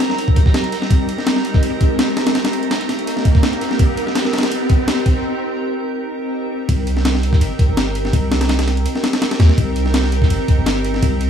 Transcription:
0.00 0.17 C2 loud
0.00 5.24 A#5 medium
0.00 snare loud
0.00 closed hi-hat medium
0.00 ride medium
0.00 riser medium
0.10 snare medium
0.18 closed hi-hat medium
0.18 ride medium
0.28 kick medium
0.36 0.45 D#2 medium
0.36 kick medium
0.36 closed hi-hat medium
0.36 ride medium
0.46 kick medium
0.46 snare soft
0.54 snare loud
0.54 closed hi-hat medium
0.54 ride medium
0.64 ride soft
0.72 snare soft
0.72 closed hi-hat medium
0.72 ride medium
0.82 snare medium
0.90 1.61 C2 loud
0.90 kick loud
0.90 closed hi-hat medium
0.90 ride medium
1.08 closed hi-hat medium
1.08 ride medium
1.18 snare soft
1.27 snare loud
1.27 closed hi-hat medium
1.27 ride medium
1.36 snare medium
1.45 closed hi-hat medium
1.45 ride medium
1.54 kick loud
1.54 snare medium
1.63 1.72 G1 loud
1.63 closed hi-hat medium
1.63 ride medium
1.80 kick medium
1.80 closed hi-hat medium
1.80 ride medium
1.91 2.34 G1 medium
1.99 snare loud
1.99 closed hi-hat medium
1.99 ride medium
2.08 closed hi-hat soft
2.17 snare loud
2.17 closed hi-hat medium
2.17 ride medium
2.27 snare loud
2.27 ride medium
2.35 3.06 C2 loud
2.35 snare loud
2.35 closed hi-hat medium
2.35 ride medium
2.45 snare loud
2.45 ride medium
2.53 closed hi-hat medium
2.53 ride medium
2.63 ride soft
2.71 snare loud
2.71 closed hi-hat medium
2.71 ride medium
2.81 snare medium
2.81 ride soft
2.89 snare soft
2.89 closed hi-hat medium
2.89 ride medium
2.99 ride soft
3.07 closed hi-hat medium
3.07 ride medium
3.17 snare medium
3.25 kick medium
3.25 closed hi-hat medium
3.25 ride medium
3.35 kick loud
3.35 snare soft
3.43 snare loud
3.43 closed hi-hat medium
3.43 ride medium
3.53 ride soft
3.61 3.70 D#2 medium
3.61 snare soft
3.61 closed hi-hat medium
3.61 ride medium
3.71 snare medium
3.79 4.51 C2 loud
3.79 kick loud
3.79 closed hi-hat medium
3.79 ride medium
3.97 closed hi-hat medium
3.97 ride medium
4.07 snare soft
4.15 snare loud
4.15 closed hi-hat medium
4.15 ride medium
4.25 snare medium
4.33 snare medium
4.33 closed hi-hat medium
4.33 ride medium
4.38 snare medium
4.38 ride medium
4.43 snare loud
4.43 snare medium
4.43 ride medium
4.52 4.61 G1 loud
4.52 closed hi-hat medium
4.52 ride medium
4.70 kick loud
4.70 closed hi-hat medium
4.70 ride medium
4.80 5.23 G1 medium
4.88 snare loud
4.88 closed hi-hat medium
4.88 ride medium
4.98 closed hi-hat soft
5.06 kick loud
5.06 closed hi-hat medium
5.06 ride medium
6.69 7.40 C2 loud
6.69 kick loud
6.69 closed hi-hat medium
6.69 ride medium
6.87 closed hi-hat medium
6.87 ride medium
6.97 snare soft
7.05 snare loud
7.05 closed hi-hat medium
7.05 ride medium
7.15 snare medium
7.23 closed hi-hat medium
7.23 ride medium
7.33 kick loud
7.33 snare medium
7.41 7.50 G1 loud
7.41 closed hi-hat medium
7.41 ride medium
7.59 kick medium
7.59 closed hi-hat medium
7.59 ride medium
7.69 8.12 G1 medium
7.77 snare loud
7.77 closed hi-hat loud
7.77 ride medium
7.87 closed hi-hat soft
7.95 closed hi-hat medium
7.95 ride medium
8.05 snare soft
8.13 8.84 C2 loud
8.13 kick loud
8.13 closed hi-hat medium
8.13 ride medium
8.32 snare loud
8.32 closed hi-hat medium
8.32 ride medium
8.41 snare loud
8.41 ride medium
8.49 snare loud
8.49 closed hi-hat medium
8.49 ride medium
8.59 snare loud
8.59 snare medium
8.59 ride medium
8.67 snare medium
8.67 closed hi-hat medium
8.67 ride medium
8.77 ride soft
8.85 closed hi-hat medium
8.85 ride medium
8.95 snare medium
9.04 snare loud
9.04 closed hi-hat medium
9.04 ride medium
9.13 snare soft
9.13 snare loud
9.13 ride medium
9.22 snare loud
9.22 closed hi-hat medium
9.22 ride medium
9.31 snare loud
9.31 ride medium
9.39 9.49 D#2 medium
9.39 snare loud
9.39 snare soft
9.39 closed hi-hat medium
9.39 ride medium
9.49 snare medium
9.57 10.29 C2 loud
9.57 kick loud
9.57 closed hi-hat medium
9.57 ride medium
9.76 closed hi-hat medium
9.76 ride medium
9.86 snare soft
9.94 snare loud
9.94 closed hi-hat medium
9.94 ride medium
10.04 snare medium
10.12 closed hi-hat medium
10.12 ride medium
10.22 kick loud
10.22 snare medium
10.30 10.39 G1 loud
10.30 closed hi-hat medium
10.30 ride medium
10.48 kick medium
10.48 closed hi-hat medium
10.48 ride medium
10.58 11.01 G1 medium
10.66 snare loud
10.66 closed hi-hat medium
10.66 ride medium
10.76 closed hi-hat soft
10.84 closed hi-hat medium
10.84 ride medium
10.94 snare soft
11.03 11.29 C2 loud
11.03 kick loud
11.03 closed hi-hat medium
11.03 ride medium
11.21 closed hi-hat medium
11.21 ride medium

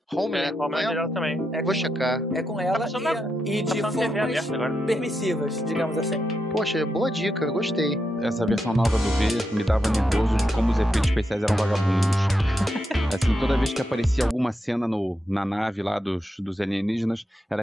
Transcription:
0.12 2.29 E3 medium
0.12 2.29 A#3 medium
0.12 1.35 D4 medium
0.12 1.35 E4 medium
0.12 2.29 G4 medium
0.12 1.35 G4 medium
0.12 1.35 A#4 medium
0.12 4.45 C5 medium
0.12 closed hi-hat medium
0.57 closed hi-hat medium
0.67 closed hi-hat medium
1.12 closed hi-hat medium
1.22 closed hi-hat medium
1.39 1.44 D4 medium
1.39 1.44 E4 medium
1.39 1.44 G4 medium
1.39 1.44 A#4 medium
1.39 closed hi-hat soft
1.66 closed hi-hat medium
1.76 closed hi-hat medium
1.93 closed hi-hat soft
2.21 closed hi-hat soft
2.30 4.47 D3 medium
2.30 4.47 A3 medium
2.30 2.40 C4 medium
2.30 2.40 E4 medium
2.30 4.47 F4 medium
2.30 2.40 F4 medium
2.30 2.40 A4 medium
2.30 closed hi-hat medium
2.75 closed hi-hat medium
2.85 closed hi-hat medium
3.30 closed hi-hat medium
3.40 closed hi-hat medium
3.57 closed hi-hat soft
3.67 3.82 C4 medium
3.67 3.82 E4 medium
3.67 3.82 F4 medium
3.67 3.82 A4 medium
3.84 closed hi-hat soft
3.94 4.09 C4 medium
3.94 4.09 E4 medium
3.94 4.09 F4 medium
3.94 4.09 A4 medium
3.94 closed hi-hat medium
4.12 closed hi-hat soft
4.21 4.31 C4 medium
4.21 4.31 E4 medium
4.21 4.31 F4 medium
4.21 4.31 A4 medium
4.39 closed hi-hat soft
4.45 5.71 C4 medium
4.45 6.65 C5 medium
4.45 closed hi-hat soft
4.49 6.65 E3 medium
4.49 6.65 A3 medium
4.49 5.71 E4 medium
4.49 5.71 G4 medium
4.49 8.81 G4 medium
4.49 5.71 A4 medium
4.49 closed hi-hat medium
4.55 closed hi-hat soft
4.58 closed hi-hat soft
4.94 closed hi-hat soft
5.04 closed hi-hat medium
5.48 closed hi-hat medium
5.58 closed hi-hat medium
5.75 5.81 C4 medium
5.75 5.81 E4 medium
5.75 5.81 G4 medium
5.75 5.81 A4 medium
5.75 closed hi-hat soft
6.03 closed hi-hat soft
6.13 closed hi-hat medium
6.30 closed hi-hat soft
6.57 closed hi-hat soft
6.66 8.83 F3 medium
6.66 8.83 A#3 medium
6.66 8.83 D5 medium
8.48 high tom soft
8.58 snare medium
8.75 mid tom medium
8.85 9.27 C2 medium
8.85 10.07 D4 medium
8.85 10.07 E4 medium
8.85 10.07 G4 medium
8.85 10.07 A#4 medium
8.85 kick loud
8.85 closed hi-hat medium
8.85 crash medium
9.30 closed hi-hat medium
9.40 snare loud
9.40 closed hi-hat medium
9.57 cross-stick medium
9.68 kick loud
9.84 10.09 C2 medium
9.84 closed hi-hat medium
9.94 closed hi-hat medium
10.11 10.47 A#1 loud
10.11 10.17 D4 medium
10.11 10.17 E4 medium
10.11 10.17 G4 medium
10.11 10.17 A#4 medium
10.11 closed hi-hat soft
10.39 cross-stick soft
10.39 closed hi-hat medium
10.49 10.91 A#1 medium
10.49 snare loud
10.49 closed hi-hat medium
10.76 cross-stick soft
10.94 11.02 C2 medium
10.94 closed hi-hat medium
11.03 11.13 C4 medium
11.03 11.13 E4 medium
11.03 11.13 F4 medium
11.03 11.13 A4 medium
11.03 kick loud
11.03 closed hi-hat medium
11.48 12.27 G2 loud
11.48 closed hi-hat medium
11.58 snare loud
11.58 closed hi-hat medium
11.75 cross-stick medium
11.75 snare soft
12.03 closed hi-hat medium
12.13 closed hi-hat medium
12.30 12.65 G2 medium
12.30 closed hi-hat soft
12.40 12.55 C4 medium
12.40 12.55 E4 medium
12.40 12.55 F4 medium
12.40 12.55 A4 medium
12.40 kick loud
12.57 closed hi-hat medium
12.67 12.82 C4 medium
12.67 12.82 E4 medium
12.67 12.82 F4 medium
12.67 12.82 A4 medium
12.67 snare loud
12.67 closed hi-hat medium
12.84 closed hi-hat soft
12.94 13.09 D2 medium
12.94 13.04 C4 medium
12.94 13.04 E4 medium
12.94 13.04 F4 medium
12.94 13.04 A4 medium
13.11 closed hi-hat medium
13.22 13.64 A1 medium
13.22 14.31 C4 medium
13.22 14.31 E4 medium
13.22 14.31 G4 medium
13.22 14.31 A4 medium
13.22 kick loud
13.22 closed hi-hat medium
13.66 closed hi-hat medium
13.76 snare loud
13.76 closed hi-hat medium
13.94 cross-stick soft
14.04 kick loud
14.20 14.31 A1 medium
14.20 closed hi-hat medium

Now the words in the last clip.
Homeland. É, Homeland é é? dela também. É com, Vou checar. é com ela passando na- e, e Tá de formas permissivas, digamos assim. Poxa, boa dica, eu gostei. Essa versão nova do V me dava nervoso de como os efeitos especiais eram vagabundos. assim, toda vez que aparecia alguma cena no, na nave lá dos, dos alienígenas, era